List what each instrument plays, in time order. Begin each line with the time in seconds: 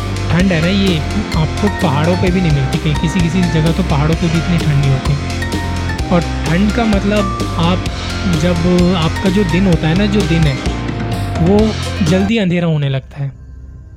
Already playing: picked electric bass G1, overdriven electric guitar A#2 D3 A#3 D4 F4, steel-string acoustic guitar F3 C4, mandolin D5
0.16 ride
0.39 picked electric bass F1, overdriven electric guitar F2 C3 F3 A3 C4 F4, kick, crash
0.62 overdriven electric guitar F3 A3 C4 F4, mandolin F5, ride
0.86 overdriven electric guitar F3 A3 C4 F4, snare, ride, tambourine
1.10 overdriven electric guitar F3 A3 C4 F4, ride
1.32 picked electric bass F1, steel-string acoustic guitar F2 C3 F3 A3 C4 F4, mandolin C6, kick, ride
1.57 overdriven electric guitar F3 A3 C4 F4, ride
1.67 mandolin A#5
1.79 overdriven electric guitar F2 C3 F3 A3 C4 F4, picked electric bass G2, snare, ride, tambourine
2.04 ride
2.13 mandolin A5
2.27 picked electric bass C2, overdriven electric guitar C3 D#3 G3 C4 G4, steel-string acoustic guitar D#4, mandolin G5, kick, ride
2.50 overdriven electric guitar G3 C4 G4, kick, ride
2.73 overdriven electric guitar D#3 G3 C4 G4, snare, ride, tambourine
2.95 overdriven electric guitar G3 C4 G4, steel-string acoustic guitar D#4, mandolin A#5, kick, ride
3.19 picked electric bass A#1, overdriven electric guitar A#2 D3 A#3 D4 F4, steel-string acoustic guitar F3 C4, kick, ride
3.42 overdriven electric guitar A#3 D4 F4, steel-string acoustic guitar C4, mandolin A5, ride
3.65 picked electric bass C2, overdriven electric guitar A#2 D3 A#3 D4 F4, steel-string acoustic guitar F3 C4, snare, ride, tambourine
3.90 ride
4.12 picked electric bass F1, overdriven electric guitar F2 C3 F3 A3 C4 F4, kick, crash
4.35 overdriven electric guitar F3 A3 C4 F4, mandolin F5, ride
4.58 overdriven electric guitar F3 A3 C4 F4, snare, ride, tambourine
4.82 overdriven electric guitar F3 A3 C4 F4, ride
5.05 picked electric bass F1, steel-string acoustic guitar F2 C3 F3 A3 C4 F4, mandolin C6, kick, ride
5.29 overdriven electric guitar F3 A3 C4 F4, ride
5.42 mandolin A#5
5.52 picked electric bass F1, overdriven electric guitar F2 C3 F3 A3 C4 F4, snare, ride, tambourine
5.76 ride
5.89 mandolin A5
5.98 picked electric bass C2, overdriven electric guitar C3 D#3 G3 C4 G4, steel-string acoustic guitar D#4, mandolin G5, kick, ride
6.21 overdriven electric guitar G3 C4 G4, steel-string acoustic guitar D#4, ride
6.46 overdriven electric guitar D#3 G3 C4 G4, snare, ride, tambourine
6.69 overdriven electric guitar G3 C4 G4, steel-string acoustic guitar D#4, mandolin F5, ride
6.82 snare
6.92 picked electric bass A#1, overdriven electric guitar A#2 D3 A#3 D4 F4, steel-string acoustic guitar F3 C4, kick, ride
7.16 overdriven electric guitar A#3 D4 F4, steel-string acoustic guitar C4, mandolin D5, ride
7.39 picked electric bass G1, overdriven electric guitar A#2 D3 A#3 D4 F4, steel-string acoustic guitar F3 C4, snare, ride, tambourine
7.63 ride
7.86 picked electric bass F1, overdriven electric guitar F2 C3 F3 A3 C4 F4, steel-string acoustic guitar A4, kick, crash
8.09 overdriven electric guitar F3 A3 C4 F4, mandolin F5, ride
8.33 overdriven electric guitar F3 A3 C4 F4, snare, ride, tambourine
8.55 overdriven electric guitar F3 A3 C4 F4, steel-string acoustic guitar A4, ride
8.78 picked electric bass F1, steel-string acoustic guitar F2 C3 F3 A3 C4 A4, mandolin C6, kick, ride
9.02 overdriven electric guitar F3 A3 C4 F4, steel-string acoustic guitar A4, ride
9.16 mandolin A#5
9.25 picked electric bass A#1, overdriven electric guitar F2 C3 F3 A3 C4 F4, snare, ride, tambourine
9.29 steel-string acoustic guitar A4
9.49 mandolin G5, ride
9.72 picked electric bass C2, overdriven electric guitar C3 D#3 G3 C4 G4, steel-string acoustic guitar D#4, kick, ride
9.95 overdriven electric guitar G3 C4 G4, kick, ride
10.17 overdriven electric guitar D#3 G3 C4 G4, mandolin G5, snare, ride, tambourine
10.41 overdriven electric guitar G3 C4 G4, steel-string acoustic guitar D#4, kick, ride
10.46 mandolin C6
10.55 snare
10.65 picked electric bass A#1, overdriven electric guitar A#2 D3 A#3 D4 F4, steel-string acoustic guitar F3 C4, kick, snare
10.88 picked electric bass A1, steel-string acoustic guitar F3 C4, overdriven electric guitar A#3 D4 F4, high tom
11.00 high tom
11.11 picked electric bass G1, overdriven electric guitar A#2 D3 A#3 D4 F4, steel-string acoustic guitar F3 C4, mid tom, tambourine
11.35 picked electric bass F1, floor tom
11.46 floor tom
11.59 picked electric bass F1, overdriven electric guitar F2 C3 F3, steel-string acoustic guitar A3 C4 F4, kick, crash
11.82 overdriven electric guitar F2 C3, mandolin C5, closed hi-hat
11.96 mandolin D#5
12.06 overdriven electric guitar F2 C3 F3, steel-string acoustic guitar A3 C4 F4, mandolin F5, snare, closed hi-hat
12.20 mandolin G5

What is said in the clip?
ठंड है ना, ये आपको पहाड़ों पे भी नहीं मिलती। कहीं किसी किसी जगह तो पहाड़ों पे भी इतनी ठंड नहीं होती। और ठंड का मतलब आप, जब आपका जो दिन होता है ना, जो दिन है, वो जल्दी अंधेरा होने लगता है।